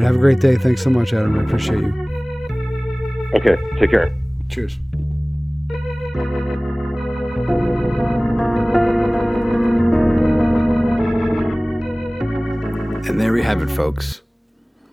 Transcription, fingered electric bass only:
0, 0, Header, 1, 2, 480
1, 0, Start_track
1, 0, Key_signature, 3, "minor"
1, 0, Tempo, 811908
1, 748, Time_signature, 12, 3, 24, 8
1, 8350, End_track
2, 0, Start_track
2, 0, Title_t, "Fingered electric bass"
2, 0, Program_c, 0, 33
2, 15, Note_on_c, 0, 42, 89
2, 721, Note_off_c, 0, 42, 0
2, 750, Note_on_c, 0, 38, 78
2, 1450, Note_off_c, 0, 38, 0
2, 1473, Note_on_c, 0, 35, 92
2, 2172, Note_off_c, 0, 35, 0
2, 2196, Note_on_c, 0, 36, 85
2, 2894, Note_off_c, 0, 36, 0
2, 2914, Note_on_c, 0, 38, 86
2, 3613, Note_off_c, 0, 38, 0
2, 3636, Note_on_c, 0, 37, 82
2, 4333, Note_off_c, 0, 37, 0
2, 4351, Note_on_c, 0, 35, 93
2, 5050, Note_off_c, 0, 35, 0
2, 5069, Note_on_c, 0, 32, 81
2, 5767, Note_off_c, 0, 32, 0
2, 5785, Note_on_c, 0, 29, 86
2, 6484, Note_off_c, 0, 29, 0
2, 6504, Note_on_c, 0, 30, 87
2, 7202, Note_off_c, 0, 30, 0
2, 7222, Note_on_c, 0, 33, 89
2, 7919, Note_off_c, 0, 33, 0
2, 7934, Note_on_c, 0, 37, 85
2, 8350, Note_off_c, 0, 37, 0
2, 8350, End_track
0, 0, End_of_file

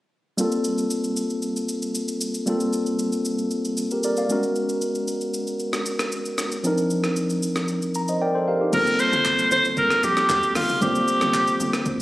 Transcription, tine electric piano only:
0, 0, Header, 1, 2, 480
1, 0, Start_track
1, 0, Key_signature, -2, "minor"
1, 0, Tempo, 521739
1, 352, Time_signature, 4, 2, 24, 8
1, 11052, End_track
2, 0, Start_track
2, 0, Title_t, "Tine electric piano"
2, 0, Program_c, 0, 4
2, 344, Note_on_c, 0, 55, 69
2, 353, Note_on_c, 0, 58, 66
2, 361, Note_on_c, 0, 60, 63
2, 369, Note_on_c, 0, 65, 68
2, 377, Note_on_c, 0, 69, 80
2, 555, Control_c, 0, 64, 127
2, 2232, Note_off_c, 0, 55, 0
2, 2236, Note_off_c, 0, 58, 0
2, 2240, Note_off_c, 0, 60, 0
2, 2244, Note_off_c, 0, 65, 0
2, 2248, Note_off_c, 0, 69, 0
2, 2263, Note_on_c, 0, 55, 72
2, 2271, Note_on_c, 0, 58, 69
2, 2280, Note_on_c, 0, 60, 69
2, 2288, Note_on_c, 0, 65, 66
2, 2295, Note_on_c, 0, 69, 78
2, 3225, Note_off_c, 0, 69, 0
2, 3605, Note_on_c, 0, 70, 60
2, 3611, Note_on_c, 0, 67, 52
2, 3711, Note_off_c, 0, 70, 0
2, 3714, Note_off_c, 0, 67, 0
2, 3721, Note_on_c, 0, 74, 68
2, 3727, Note_on_c, 0, 70, 61
2, 3836, Note_off_c, 0, 74, 0
2, 3839, Note_off_c, 0, 70, 0
2, 3844, Note_on_c, 0, 77, 64
2, 3851, Note_on_c, 0, 74, 55
2, 3914, Note_off_c, 0, 55, 0
2, 3918, Note_off_c, 0, 58, 0
2, 3923, Note_off_c, 0, 60, 0
2, 3927, Note_off_c, 0, 65, 0
2, 3944, Note_on_c, 0, 56, 73
2, 3952, Note_on_c, 0, 59, 66
2, 3960, Note_on_c, 0, 61, 67
2, 3963, Control_c, 0, 64, 0
2, 3968, Note_on_c, 0, 66, 66
2, 3976, Note_on_c, 0, 70, 78
2, 4069, Note_off_c, 0, 77, 0
2, 4073, Note_off_c, 0, 74, 0
2, 4116, Control_c, 0, 64, 127
2, 5832, Note_off_c, 0, 56, 0
2, 5835, Note_off_c, 0, 59, 0
2, 5840, Note_off_c, 0, 61, 0
2, 5843, Note_off_c, 0, 66, 0
2, 5848, Note_off_c, 0, 70, 0
2, 6104, Note_on_c, 0, 53, 74
2, 6112, Note_on_c, 0, 60, 67
2, 6119, Note_on_c, 0, 62, 70
2, 6125, Control_c, 0, 64, 0
2, 6127, Note_on_c, 0, 63, 69
2, 6136, Note_on_c, 0, 70, 80
2, 6287, Control_c, 0, 64, 127
2, 7292, Note_off_c, 0, 62, 0
2, 7296, Note_off_c, 0, 63, 0
2, 7300, Note_off_c, 0, 70, 0
2, 7320, Note_on_c, 0, 82, 68
2, 7443, Note_on_c, 0, 75, 59
2, 7449, Note_on_c, 0, 72, 52
2, 7540, Note_off_c, 0, 82, 0
2, 7550, Note_off_c, 0, 75, 0
2, 7553, Note_off_c, 0, 72, 0
2, 7558, Note_on_c, 0, 74, 68
2, 7559, Note_on_c, 0, 79, 73
2, 7564, Note_on_c, 0, 70, 59
2, 7674, Note_off_c, 0, 74, 0
2, 7677, Note_off_c, 0, 70, 0
2, 7682, Note_on_c, 0, 72, 69
2, 7687, Note_on_c, 0, 69, 60
2, 7779, Note_off_c, 0, 79, 0
2, 7789, Note_off_c, 0, 72, 0
2, 7792, Note_off_c, 0, 69, 0
2, 7799, Note_on_c, 0, 70, 69
2, 7800, Note_on_c, 0, 77, 70
2, 7805, Note_on_c, 0, 67, 58
2, 7912, Note_off_c, 0, 67, 0
2, 7915, Note_off_c, 0, 70, 0
2, 7923, Note_on_c, 0, 67, 65
2, 7928, Note_on_c, 0, 63, 54
2, 7991, Note_off_c, 0, 53, 0
2, 7996, Note_off_c, 0, 60, 0
2, 8020, Note_off_c, 0, 77, 0
2, 8023, Note_on_c, 0, 55, 70
2, 8032, Note_on_c, 0, 58, 63
2, 8039, Note_on_c, 0, 60, 66
2, 8045, Control_c, 0, 64, 0
2, 8047, Note_on_c, 0, 65, 61
2, 8056, Note_on_c, 0, 69, 77
2, 8148, Note_off_c, 0, 67, 0
2, 8151, Note_off_c, 0, 63, 0
2, 8219, Control_c, 0, 64, 127
2, 9911, Note_off_c, 0, 55, 0
2, 9915, Note_off_c, 0, 58, 0
2, 9919, Note_off_c, 0, 60, 0
2, 9923, Note_off_c, 0, 65, 0
2, 9927, Note_off_c, 0, 69, 0
2, 9943, Note_on_c, 0, 55, 71
2, 9951, Note_on_c, 0, 58, 65
2, 9959, Note_on_c, 0, 60, 60
2, 9968, Note_on_c, 0, 65, 64
2, 9976, Note_on_c, 0, 72, 73
2, 11052, Note_off_c, 0, 55, 0
2, 11052, Note_off_c, 0, 58, 0
2, 11052, Note_off_c, 0, 60, 0
2, 11052, Note_off_c, 0, 65, 0
2, 11052, Note_off_c, 0, 72, 0
2, 11052, End_track
0, 0, End_of_file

